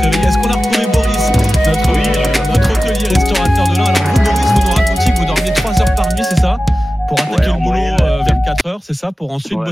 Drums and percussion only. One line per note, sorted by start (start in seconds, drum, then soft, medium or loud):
0.03 closed hi-hat medium
0.13 clap loud
0.13 closed hi-hat medium
0.23 kick loud
0.23 closed hi-hat medium
0.33 closed hi-hat soft
0.43 closed hi-hat medium
0.53 closed hi-hat medium
0.64 closed hi-hat medium
0.74 clap loud
0.74 closed hi-hat medium
0.84 closed hi-hat medium
0.94 kick loud
0.94 closed hi-hat medium
1.04 closed hi-hat medium
1.14 closed hi-hat medium
1.21 closed hi-hat medium
1.27 closed hi-hat soft
1.34 kick loud
1.34 closed hi-hat medium
1.39 closed hi-hat medium
1.44 closed hi-hat medium
1.49 closed hi-hat medium
1.54 kick loud
1.54 closed hi-hat medium
1.65 closed hi-hat medium
1.74 closed hi-hat medium
1.84 kick loud
1.84 closed hi-hat medium
1.94 closed hi-hat soft
2.04 closed hi-hat medium
2.14 closed hi-hat medium
2.25 closed hi-hat medium
2.35 clap loud
2.35 closed hi-hat medium
2.45 closed hi-hat medium
2.55 kick loud
2.55 closed hi-hat medium
2.64 kick loud
2.64 closed hi-hat medium
2.75 closed hi-hat medium
2.82 closed hi-hat medium
2.88 closed hi-hat soft
2.95 closed hi-hat medium
3.00 closed hi-hat medium
3.05 closed hi-hat medium
3.10 closed hi-hat medium
3.15 kick loud
3.15 closed hi-hat medium
3.26 closed hi-hat medium
3.35 clap loud
3.35 closed hi-hat medium
3.45 kick loud
3.45 closed hi-hat medium
3.55 closed hi-hat soft
3.66 closed hi-hat medium
3.75 closed hi-hat medium
3.86 closed hi-hat medium
3.96 clap loud
3.96 closed hi-hat medium
4.06 closed hi-hat medium
4.16 kick loud
4.16 closed hi-hat medium
4.26 closed hi-hat medium
4.36 closed hi-hat medium
4.43 closed hi-hat medium
4.49 closed hi-hat soft
4.56 kick loud
4.56 closed hi-hat medium
4.61 closed hi-hat medium
4.66 closed hi-hat medium
4.71 closed hi-hat medium
4.76 kick loud
4.76 closed hi-hat medium
4.87 closed hi-hat medium
4.96 closed hi-hat medium
5.06 kick loud
5.06 closed hi-hat medium
5.16 closed hi-hat medium
5.36 clap loud
5.36 open hi-hat medium
5.47 closed hi-hat medium
5.57 clap loud
5.57 closed hi-hat medium
5.67 closed hi-hat medium
5.77 kick loud
5.77 closed hi-hat medium
5.87 kick loud
5.87 closed hi-hat medium
5.97 closed hi-hat medium
6.04 closed hi-hat medium
6.10 closed hi-hat medium
6.17 closed hi-hat soft
6.24 closed hi-hat medium
6.31 closed hi-hat medium
6.37 kick loud
6.68 kick loud
7.18 clap loud
7.38 kick loud
7.98 kick loud
8.29 kick medium